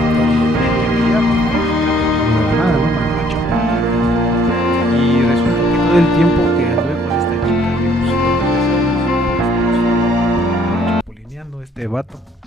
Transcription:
Already playing: D#2 D#3 A#3 G4 D#5 G5 C6
0.06 D#3
0.22 D#3
0.39 D#3
0.55 A#1 A#3 C4
0.71 D#3
0.87 D#3 A#3
1.04 D#3
1.20 D#3
1.36 D#3
1.53 D#2 G3 D#4
1.69 D#3
1.85 D#3
2.02 D#3
2.18 D#3
2.35 D#3
2.51 A#1 A#3
2.69 D#3
2.85 D#3
3.01 D#3
3.18 D#3
3.35 D#3
3.49 A#1 A#2 A3 F4 D5 A5
3.68 F4
3.83 A#3
4.01 F4
4.16 A#3
4.32 F4
4.47 F2 A#3 C4
4.64 F4
4.82 A#3
4.98 F4
5.14 A#3
5.31 F4
5.46 A#1 F3 D4
5.62 A#3
5.79 F4
5.95 A#3
6.12 F4
6.29 A#3
6.44 F2 F4
6.61 A#3
6.78 F4 D5
6.94 A#3
7.10 F4 G5
7.26 A#3
7.42 F1 F3 A3 F4 A4 C5 A5
7.58 F3
7.74 F3 A#3
7.90 F3
8.08 F3 C4
8.24 F3
8.41 C2 C4 D4
8.57 F3
8.73 F3
8.89 F3
9.06 F3 C4
9.23 F3
9.39 A#1 A#2 A#3 D5 A#5
9.56 F4
9.73 D4
9.89 F4
10.05 F3
10.21 F4
10.37 F2 G3
10.54 F4
10.73 A3
10.86 F4

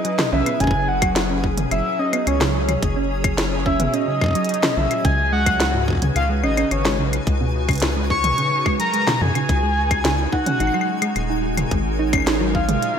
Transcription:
Already playing: F#3 C#4 E4 G#4 B4 D#5 G#5
0.05 F#3, closed hi-hat
0.19 snare, mid tom
0.33 B1 C#4 E5, mid tom
0.46 B3, closed hi-hat, claves
0.60 F#1 C#4 G#5, kick, closed hi-hat
0.64 kick
0.67 kick
0.71 C#3, kick
0.88 F#5
1.02 F#3, kick, closed hi-hat, claves
1.16 snare, closed hi-hat
1.30 C#4
1.44 kick
1.58 closed hi-hat, mid tom
1.71 F#1 F#3 F#4 E5, closed hi-hat, claves
1.99 C#4 D#5
2.13 B3, closed hi-hat, claves
2.23 C#5
2.27 C#2 C#4 C#5, closed hi-hat, claves
2.41 C#3, snare
2.69 F#3, closed hi-hat, mid tom, claves
2.82 F#1, kick, closed hi-hat
2.96 C#4
3.24 kick, closed hi-hat, claves
3.38 F#3, snare, closed hi-hat
3.66 C#4 E5, kick
3.80 B3, closed hi-hat, mid tom
3.87 E5
3.94 C#4 D#5, closed hi-hat
4.07 C#3
4.21 kick, claves
4.24 kick
4.26 kick
4.28 kick
4.31 kick
4.33 F#3, kick, closed hi-hat
4.45 closed hi-hat
4.49 closed hi-hat
4.54 closed hi-hat
4.63 C#4, snare, mid tom
4.77 B1 E5, mid tom
4.91 closed hi-hat, claves
5.05 C#2 C#3 G#5, kick, closed hi-hat
5.32 G#3 F#5
5.46 F#3, kick, closed hi-hat, claves
5.60 G#3, snare, closed hi-hat
5.74 G#2 D#4
5.79 B4
5.88 kick
5.90 kick
5.93 kick
5.95 kick
5.97 kick
6.00 C#3, kick, closed hi-hat, mid tom
6.16 C#2 F5, closed hi-hat, claves
6.30 G#3
6.43 G#1 C#4 D#5, claves
6.57 C#4, closed hi-hat, claves
6.71 G#1 C#5, closed hi-hat, claves
6.85 G#3, snare
6.99 B1 C#3
7.13 closed hi-hat, claves
7.27 C#2 G#3, kick, closed hi-hat
7.41 B2
7.69 C#3, kick, closed hi-hat, claves
7.71 closed hi-hat
7.73 closed hi-hat
7.75 closed hi-hat
7.78 closed hi-hat
7.80 snare, closed hi-hat
7.82 closed hi-hat
7.96 G#3
8.10 C#6, kick
8.24 closed hi-hat, mid tom
8.38 C#3, closed hi-hat
8.66 G#3, kick, claves
8.80 F#3 A#5, closed hi-hat
8.94 G#3, closed hi-hat
9.07 B2, snare, mid tom
9.21 F#2 G#5, mid tom
9.35 C#3, closed hi-hat, claves
9.49 C#2, kick, closed hi-hat
9.63 G#3
9.91 kick, closed hi-hat, claves
10.05 C#3, snare, closed hi-hat
10.32 G#3 D#4 F#5, kick
10.46 C#4, closed hi-hat, mid tom
10.60 G#1 D#4, closed hi-hat, claves
10.67 claves
10.74 F#3, claves
10.81 claves
11.02 G#3, closed hi-hat, claves
11.16 D#1, closed hi-hat, claves
11.30 D#4
11.50 A#4
11.57 closed hi-hat, mid tom, claves
11.71 G#1 G#3, kick, closed hi-hat
11.81 C#5
11.99 D#4
12.13 C#4, kick, closed hi-hat, claves
12.15 claves
12.27 D#4, snare, closed hi-hat
12.41 F#3
12.55 F5, kick
12.69 G#3, closed hi-hat, mid tom
12.82 closed hi-hat

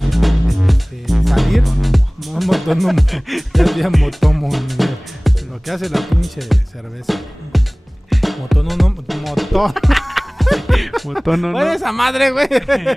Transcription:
0.12 A1, closed hi-hat, shaker
0.23 snare, closed hi-hat, shaker
0.50 F#2, shaker
0.69 kick, cross-stick, closed hi-hat, shaker
0.80 closed hi-hat, shaker
1.08 A1, shaker
1.26 closed hi-hat, shaker
1.36 E1, snare, closed hi-hat, shaker
1.55 F#1, kick
1.66 shaker
1.83 closed hi-hat, shaker
1.94 kick, closed hi-hat, shaker
2.22 shaker
2.41 closed hi-hat, shaker
2.51 snare, closed hi-hat, shaker
2.80 shaker
2.98 kick, closed hi-hat, shaker
3.08 closed hi-hat, shaker
3.38 shaker
3.55 kick, closed hi-hat, shaker
3.65 snare, closed hi-hat, shaker
3.94 kick, shaker
4.12 closed hi-hat, shaker
4.23 kick, closed hi-hat, shaker
4.51 snare, shaker
4.68 closed hi-hat, shaker
4.79 snare, closed hi-hat, shaker
5.07 shaker
5.26 kick, closed hi-hat, shaker
5.36 closed hi-hat, shaker
5.65 shaker
5.84 closed hi-hat, shaker
5.94 snare, closed hi-hat, shaker
6.12 kick
6.23 shaker
6.41 closed hi-hat, shaker
6.51 kick, closed hi-hat
7.08 snare, closed hi-hat
7.55 kick, closed hi-hat
7.66 closed hi-hat
8.12 kick, closed hi-hat
8.23 snare, closed hi-hat
8.51 kick
8.70 closed hi-hat
8.80 kick, closed hi-hat
9.09 snare
9.26 closed hi-hat
9.37 snare, closed hi-hat
9.83 kick, closed hi-hat
9.94 closed hi-hat
10.41 kick, closed hi-hat
10.51 snare, closed hi-hat
10.69 kick
10.98 closed hi-hat

